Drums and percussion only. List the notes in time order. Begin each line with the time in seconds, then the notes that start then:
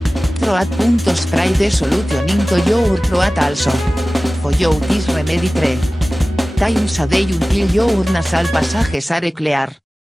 0.05 kick, closed hi-hat
0.15 snare
0.24 kick, snare, closed hi-hat
0.43 snare, closed hi-hat
0.61 closed hi-hat
0.71 snare
0.79 snare, closed hi-hat, open hi-hat
0.98 closed hi-hat
1.08 snare, closed hi-hat
1.17 snare, closed hi-hat
1.27 closed hi-hat
1.36 snare, closed hi-hat
1.45 snare, closed hi-hat
1.54 kick, closed hi-hat
1.64 snare
1.73 kick, closed hi-hat
1.82 snare
1.91 snare, closed hi-hat
2.11 snare, closed hi-hat
2.28 snare, closed hi-hat
2.38 snare
2.47 closed hi-hat
2.57 snare
2.66 snare, closed hi-hat, open hi-hat
2.76 snare
2.85 kick, closed hi-hat
2.95 snare
3.04 kick, closed hi-hat
3.13 snare
3.22 kick, snare, closed hi-hat
3.41 snare, closed hi-hat
3.60 closed hi-hat
3.68 snare, closed hi-hat
3.74 snare, closed hi-hat
3.78 closed hi-hat, open hi-hat
3.87 kick
3.97 snare, closed hi-hat
4.06 snare
4.15 snare, closed hi-hat
4.24 snare, closed hi-hat
4.34 closed hi-hat
4.44 closed hi-hat
4.53 kick, closed hi-hat
4.62 snare
4.71 kick, closed hi-hat
4.81 snare
4.90 snare, closed hi-hat
5.08 snare, closed hi-hat
5.27 closed hi-hat
5.36 snare
5.45 closed hi-hat
5.55 snare
5.64 snare, closed hi-hat, open hi-hat
5.74 snare
5.83 kick, closed hi-hat
5.92 snare
6.01 kick, closed hi-hat
6.11 snare
6.20 kick, snare, closed hi-hat
6.39 snare, closed hi-hat
6.57 kick, closed hi-hat
6.67 snare
6.76 snare, closed hi-hat, open hi-hat
6.95 closed hi-hat
7.13 snare, closed hi-hat
7.32 closed hi-hat
7.41 snare, closed hi-hat
7.50 kick, closed hi-hat
7.60 snare
7.69 kick, closed hi-hat
7.79 snare
7.88 snare, closed hi-hat
8.07 snare, closed hi-hat
8.25 snare, closed hi-hat
8.35 snare
8.44 closed hi-hat
8.53 snare
8.62 snare, closed hi-hat, open hi-hat
8.71 snare
8.80 kick, closed hi-hat
8.91 snare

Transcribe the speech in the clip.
Troat. de solution into your troat also. For this remedy 3. Times a day until your nasal passages are clear.